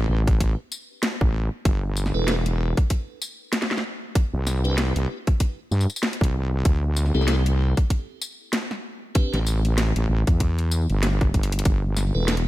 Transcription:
0.09 A1
0.27 kick, closed hi-hat
0.40 kick, closed hi-hat
0.72 tambourine
1.03 snare, closed hi-hat
1.21 A1, kick
1.65 G1, kick, closed hi-hat
1.97 tambourine
2.06 snare
2.14 E1 D4 E4 A4 B4
2.28 snare, closed hi-hat
2.46 closed hi-hat
2.77 kick, closed hi-hat
2.90 kick, closed hi-hat
3.22 tambourine
3.53 snare, closed hi-hat
3.62 snare
3.71 snare
3.77 snare
4.15 kick, closed hi-hat
4.33 C2
4.47 snare, tambourine
4.64 D4 E4 G4 B4, closed hi-hat
4.78 snare, closed hi-hat
4.96 C2, closed hi-hat
5.27 kick, closed hi-hat
5.40 kick, closed hi-hat
5.71 G2, tambourine
5.81 tambourine
5.90 tambourine
5.96 tambourine
6.03 snare, closed hi-hat
6.13 closed hi-hat
6.21 C2, kick, closed hi-hat
6.65 D2, kick, closed hi-hat
6.96 snare, tambourine
7.06 snare
7.14 C2 C4 E4 G4 A4, snare
7.21 snare
7.28 snare, closed hi-hat
7.46 closed hi-hat
7.77 kick, closed hi-hat
7.90 kick, closed hi-hat
8.21 tambourine
8.53 snare, closed hi-hat
8.71 snare
9.15 C4 D4 G4 B4, kick, closed hi-hat
9.34 A1, snare, closed hi-hat
9.47 tambourine
9.65 closed hi-hat
9.78 snare, closed hi-hat
9.96 A1, closed hi-hat
10.09 A1
10.27 E2, kick, closed hi-hat
10.40 kick, closed hi-hat
10.59 closed hi-hat
10.71 tambourine
10.90 G1, closed hi-hat
11.03 snare, closed hi-hat
11.21 kick, closed hi-hat
11.34 G1, kick, closed hi-hat
11.43 closed hi-hat
11.52 closed hi-hat
11.59 closed hi-hat
11.65 G1, kick, closed hi-hat
11.96 snare, tambourine
12.15 E1 D4 E4 A4 B4
12.28 snare, closed hi-hat
12.37 closed hi-hat

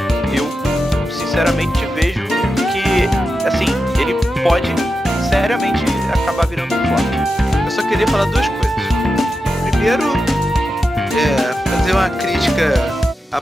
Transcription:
Already playing: D5
0.08 A#3 D4 F4 A4 A#4, kick, closed hi-hat
0.22 C2 D4 F4 A#4
0.31 D5
0.37 C5, snare, clap, closed hi-hat
0.50 muted clean electric guitar stroke, closed hi-hat
0.63 F1 D4 F4 A#4 D5, open hi-hat
0.78 muted clean electric guitar stroke
0.91 G1 A#3 D4 F4 A4 A#4 D5, kick, closed hi-hat
1.05 muted clean electric guitar stroke
1.19 D4 F4 A#4, closed hi-hat
1.33 A#1 D4 F4 A#4
1.47 G1 C5, muted clean electric guitar stroke, snare, clap, closed hi-hat
1.60 muted clean electric guitar stroke, closed hi-hat
1.74 D4 F4 A#4, kick, closed hi-hat
1.88 D4 F4 C5
2.02 muted clean electric guitar stroke, muted slap bass stroke, kick, closed hi-hat
2.16 G2, muted clean electric guitar stroke
2.29 A#3 D4 F4 A4 A#4 A#5, closed hi-hat
2.43 C2, muted clean electric guitar stroke
2.57 G5, muted clean electric guitar stroke, snare, clap, closed hi-hat
2.71 muted clean electric guitar stroke, closed hi-hat
2.84 A#1 D4 F4 A#4, open hi-hat
2.98 D4 F4 A#4, kick
3.11 C2 A#3 C4 D4 E4 G4 A#4 E5, kick, closed hi-hat
3.26 muted clean electric guitar stroke
3.40 muted clean electric guitar stroke, closed hi-hat
3.53 D2 C4 E4 A#4
3.67 C2 C5, snare, clap, closed hi-hat
3.81 muted clean electric guitar stroke
3.94 C4 E4 A#4, kick, closed hi-hat
4.09 C4 E4
4.22 C5, muted clean electric guitar stroke, muted slap bass stroke, kick, closed hi-hat
4.36 C3, muted clean electric guitar stroke
4.49 A#3 C4 D4 E4 G4 A#4, kick, closed hi-hat
4.63 E2 C4 E4 A#4
4.78 G5, snare, clap, closed hi-hat
4.91 muted clean electric guitar stroke
5.05 A#1 C4 E4 A#4 F5, open hi-hat
5.19 muted clean electric guitar stroke
5.32 C2 A#3 C4 D4 E4 G4 A#4 G5, kick, closed hi-hat
5.46 muted clean electric guitar stroke
5.60 C4 E4 A#4, closed hi-hat
5.74 D2 C4 E4 A#4
5.80 C6
5.87 C2 A#5, muted clean electric guitar stroke, snare, clap, closed hi-hat
6.01 muted clean electric guitar stroke, closed hi-hat
6.15 C4 E4 A#4, kick, open hi-hat
6.29 C4 E4 C5
6.42 muted clean electric guitar stroke, muted slap bass stroke, kick, closed hi-hat
6.56 C3, muted clean electric guitar stroke
6.70 A#3 C4 D4 E4 A#4 F5, closed hi-hat
6.83 E2, muted clean electric guitar stroke
6.97 C2 C4 E4 A#4 G5, snare, clap, closed hi-hat
7.11 D2, muted clean electric guitar stroke
7.24 muted clean electric guitar stroke, open hi-hat
7.38 C2 C4 E4 A#4, kick
7.52 G1 A#3 D4 F4 A4 A#4 A5, kick, closed hi-hat
7.66 muted clean electric guitar stroke
7.80 muted clean electric guitar stroke, closed hi-hat
7.93 A#1 D4 F4 A#4
8.07 G1 A#5, muted clean electric guitar stroke, snare, clap, closed hi-hat
8.21 muted clean electric guitar stroke, closed hi-hat
8.34 D4 F4 A#4 A5, kick, closed hi-hat
8.48 D4 F4 C5
8.63 muted slap bass stroke, kick, closed hi-hat
8.76 G2, muted clean electric guitar stroke
8.90 A#3 D4 F4 A4 A#4, kick, closed hi-hat
9.04 C2 D4 F4 A#4
9.19 snare, clap, closed hi-hat
9.31 muted clean electric guitar stroke, closed hi-hat
9.45 F1 D4 F4 A#4, open hi-hat
9.59 muted clean electric guitar stroke
9.73 G1 A#3 D4 F4 A#4 G5, kick, closed hi-hat
9.86 muted clean electric guitar stroke
10.00 D4 F4 A#4 A#5, closed hi-hat
10.14 A#1 D4 F4 A#4
10.28 G1, muted clean electric guitar stroke, snare, clap, closed hi-hat
10.41 muted clean electric guitar stroke, closed hi-hat
10.55 D4 F4 A#4, kick, closed hi-hat
10.69 D4 F4 C5
10.83 F5, muted slap bass stroke, kick, closed hi-hat
10.96 G2, muted clean electric guitar stroke
11.10 A#3 D4 F4 A4 A#4 A#5, closed hi-hat
11.24 C2, muted clean electric guitar stroke
11.38 G5, muted clean electric guitar stroke, snare, clap, closed hi-hat
11.52 muted clean electric guitar stroke, closed hi-hat
11.65 A#1 D4 F4 A#4, open hi-hat
11.79 D4 F4 A#4, kick
11.93 C2 E3 A#3 C4 D4 E4 G4 A#4 F5, kick, closed hi-hat
12.07 muted clean electric guitar stroke
12.20 muted clean electric guitar stroke, closed hi-hat
12.34 D2 C4 E4 A#4
12.48 C2 D5, muted clean electric guitar stroke, snare, clap, closed hi-hat
12.61 muted clean electric guitar stroke
12.75 C4 E4 A#4 E5, kick, closed hi-hat
12.89 C4 E4 C5
13.03 muted clean electric guitar stroke, muted slap bass stroke, kick, closed hi-hat

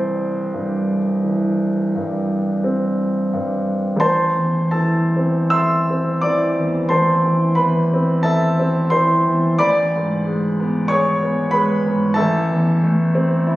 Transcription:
Already playing: C2 E3 C4 C5 D5
0.54 G2
1.24 E3
1.95 G2
2.64 C4
3.33 G2
3.96 A1 C6
4.00 C5 A5
4.37 E2
4.71 E3 A4 A5
5.17 C4
5.50 A4 E5 C6 E6
5.91 C4
6.21 E3 D5 D6
6.60 E2
6.89 A1 C5 A5 C6
7.26 E3
7.55 E2 B4 B5
7.94 C4
8.23 A4 E5 A5
8.59 C4
8.90 E3 C5 C6
9.28 E2
9.59 A1 D5 B5 D6
9.96 G#2
10.26 G#3
10.60 B3
10.88 G#4 C#5 C#6
11.22 B3
11.51 G#3 B4 B5
11.86 G#2
12.14 A1 A4 E5 A5
12.52 E2
12.84 A3
13.15 C4
13.47 E4

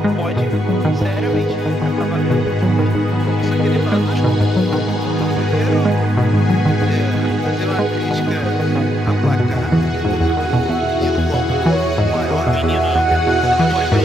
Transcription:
Already playing: G#2 D#3 B3 F#4 G#4 F#5
0.04 G#3
0.37 B2
0.53 G#2
0.69 F#3
0.85 D#3
1.01 G#2
1.33 G#2
1.50 G#2
1.66 D#3
1.82 D#3
1.98 G#3
2.30 B2
2.46 G#2
2.63 F#3
2.79 D#3
2.95 G#2
3.27 G#2
3.43 G#2
3.59 D#3
3.76 D#3
3.92 G#3
4.24 B2
4.40 G#2
4.56 F#3
4.73 D#3
4.88 G#2
5.21 G#2
5.37 G#2
5.53 D#3
5.69 D#3
5.85 G#3
6.17 B2
6.33 G#2
6.50 F#3
6.66 D#3
6.82 G#2
7.14 G#2
7.30 G#2
7.46 D#3
7.63 D#3
7.79 G#3
8.11 B2
8.27 G#2
8.43 G#2
8.59 D#3
8.75 C#3
9.07 G#2
9.24 C#3
9.40 E2 B2 E3 F#4 G#4
9.56 B2
9.72 E3
10.05 G#2 F#5
10.21 E2
10.37 D#3
10.53 B2
10.69 E2 E5
11.01 E2
11.18 E2
11.34 B2
11.50 B2
11.66 E3 C#5
11.98 G#2 D#5
12.14 E2
12.31 D#3 E5
12.47 B2
12.63 E2
12.95 E2 F#5
13.11 E2
13.27 B2
13.43 B2
13.59 E3
13.92 G#2 A#4

